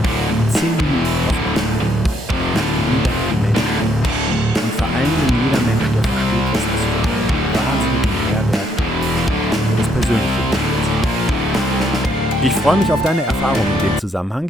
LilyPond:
<<
  \new Staff \with { instrumentName = "Lead electric guitar" } { \time 4/4 \key d \minor \tempo 4 = 120 r1 | r1 | r1 | r1 |
r1 | r1 | f''8 g''8 a''4 f''4 d''4 | }
  \new Staff \with { instrumentName = "Distorted electric guitar" } { \clef bass \time 4/4 \key d \minor <d, a, d>8 <d, a,>8 r8 <e, b, e>4 <d, a, d>8 <d, a,>8 <d, a,>8 | r8 <f, c f>8 <d, a, d>4 <f, c f>8 <d, a,>8 <d, a, d>8 <d, a,>8 | <d, a, d>8 <d, a,>8 r8 <e, b, e>4 <d, a, d>8 <d, a,>8 <d, a,>8 | <c g c'>4 <d, a, d>4 <bes, f bes>8 <d, a, d>8 <c g c'>4 |
<d, a, d>8 <d, a,>8 r8 <e, b, e>4 <d, a, d>8 <d, a,>8 <d, a,>8 | <c g c'>4 <d, a, d>4 <bes, f bes>8 <d, a, d>8 <c g c'>4 | <d, a, d>4 <g, d g>8 <d, a,>8 r8 <c g c'>8 <d, a, d>4 | }
  \new Staff \with { instrumentName = "Distorted electric guitar" } { \clef bass \time 4/4 \key d \minor <d, a, d>8 <d, a,>8 r8 <e, b, e>4 <d, a, d>8 <d, a,>8 <d, a,>8 | r8 <f, c f>8 <d, a, d>4 <f, c f>8 <d, a,>8 <d, a, d>8 <d, a,>8 | <d, a, d>8 <d, a,>8 r8 <e, b, e>4 <d, a, d>8 <d, a,>8 <d, a,>8 | <c g c'>4 <d, a, d>4 <bes, f bes>8 <d, a, d>8 <c g c'>4 |
<d, a, d>8 <d, a,>8 r8 <e, b, e>4 <d, a, d>8 <d, a,>8 <d, a,>8 | <c g c'>4 <d, a, d>4 <bes, f bes>8 <d, a, d>8 <c g c'>4 | r1 | }
  \new Staff \with { instrumentName = "Overdriven electric guitar" } { \clef bass \time 4/4 \key d \minor <d, a, d>8 <d, a,>8 r8 <e, b, e>4 <d, a, d>8 <d, a,>8 <d, a,>8 | r8 <f, c f>8 <d, a, d>4 <f, c f>8 <d, a,>8 <d, a, d>8 <d, a,>8 | <d, a, d>8 <d, a,>8 r8 <e, b, e>4 <d, a, d>8 <d, a,>8 <d, a,>8 | <c g c'>4 <d, a, d>4 <bes, f bes>8 <d, a, d>8 <c g c'>4 |
<d, a, d>8 <d, a,>8 r8 <e, b, e>4 <d, a, d>8 <d, a,>8 <d, a,>8 | <c g c'>4 <d, a, d>4 <bes, f bes>8 <d, a, d>8 <c g c'>4 | <d, a, d>4 <g, d g>8 <d, a,>8 r8 <c g c'>8 <d, a, d>4 | }
  \new Staff \with { instrumentName = "Picked electric bass" } { \clef bass \time 4/4 \key d \minor d,,8 d,,8 r8 e,,4 d,,8 d,,8 d,,8 | r8 f,,8 d,,4 f,,8 d,,8 d,,8 d,,8 | d,,8 d,,8 r8 e,,4 d,,8 d,,8 d,,8 | c,4 d,,4 bes,,8 d,,8 c,4 |
d,,8 d,,8 r8 e,,4 d,,8 d,,8 d,,8 | c,4 d,,4 bes,,8 d,,8 c,4 | d,,4 g,,8 d,,8 r8 c,8 d,,4 | }
  \new DrumStaff \with { instrumentName = "Drums" } \drummode { \time 4/4 <hho bd>4 <hho sn>8 bd8 hho8 bd8 <hho sn>4 | <hho bd>8 bd8 <hho sn>4 <hho bd>4 <hho sn>4 | <cymc bd>4 <hho sn>8 bd8 hho16 sn16 bd8 <hho sn>4 | <hho bd>4 <hho sn>4 <hho bd>8 bd8 <hho sn>4 |
<hho bd>4 <hho sn>8 bd8 hho16 sn16 bd8 <hho sn>4 | <hho bd>4 <hho sn>4 <hho bd>8 bd8 <hho sn>8 sn16 sn16 | <bd cymr>8 cymr8 <cymr sn>8 cymr8 cymr8 <bd cymr>8 <cymr sn>8 cymr8 | }
>>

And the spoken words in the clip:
Und 10 Minuten, nochmal, hat jeder Mensch und vor allen Dingen jeder Mensch, der versteht, was das für einen wahnsinnigen Mehrwert für das persönliche Leben mit sich bringt. Ich freue mich auf deine Erfahrungen in dem Zusammenhang.